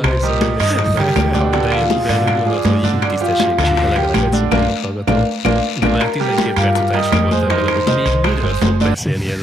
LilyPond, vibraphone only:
\new Staff \with { instrumentName = "Vibraphone" } { \time 4/4 \key c \minor \tempo 4 = 161 <c'' c'''>8 <ees'' ees'''>4 <ees'' ees'''>4 <g' g''>4 <g' g''>8~ | <g' g''>8 <f' f''>4 <f' f''>4 <d'' d'''>4 r8 | <d'' d'''>8 <f' f''>4 <f' f''>4 <g' g''>4 r8 | <bes' d'' f''>8 r4 <bes' d'' f''>8 r8 <bes' d'' f''>8 r8 <bes' d'' f''>8 |
<bes' bes''>8 <g' g''>4 <f' f''>4 <ees'' ees'''>4 <c'' c'''>8 | <c'' c'''>8 <c'' c'''>4. r2 | }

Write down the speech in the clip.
emlékszem, emlékszem, de, de, én, de én úgy gondoltam, hogy úgy tisztességes, hogyha legalább egyszer végighallgatom. De már 12 perc után is úgy voltam vele, hogy még miről fog beszélni ez